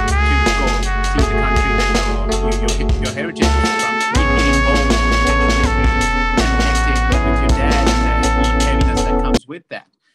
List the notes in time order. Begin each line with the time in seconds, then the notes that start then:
Already playing: A3 F#4 G#4
0.08 C#2 G#4, closed hi-hat
0.46 F#1, snare, closed hi-hat
0.66 snare
0.83 F#4, closed hi-hat
1.04 closed hi-hat
1.18 F#1 A3 F#4, kick, closed hi-hat
1.22 G#4
1.56 kick, closed hi-hat
1.78 snare
1.95 snare, closed hi-hat
2.29 F#1 A3 F#4, closed hi-hat
2.34 A4
2.52 closed hi-hat
2.68 closed hi-hat
2.89 kick
3.05 closed hi-hat
3.42 C#2 A4, snare, closed hi-hat
3.64 snare
3.79 closed hi-hat
4.00 closed hi-hat
4.14 A1 B3 C#4 C#5, kick, closed hi-hat
4.19 G#4
4.37 snare
4.53 closed hi-hat
4.74 snare
4.90 C#5, snare, closed hi-hat
5.11 snare
5.25 A1 B3 C#4, closed hi-hat
5.30 A4
5.48 snare
5.64 A4, kick, closed hi-hat
5.84 kick
6.01 E1, closed hi-hat
6.37 A1 F#4, snare, closed hi-hat
6.59 snare
6.75 closed hi-hat
6.95 closed hi-hat
7.10 A1 B3 C#4 G#4, kick, closed hi-hat
7.15 E4
7.49 A4, kick, closed hi-hat
7.70 snare
7.87 snare, closed hi-hat
8.23 A1 B3 C#4 A4, closed hi-hat
8.44 closed hi-hat
8.60 closed hi-hat
8.81 kick
8.96 E1 B3 C#4 A4, closed hi-hat
9.34 snare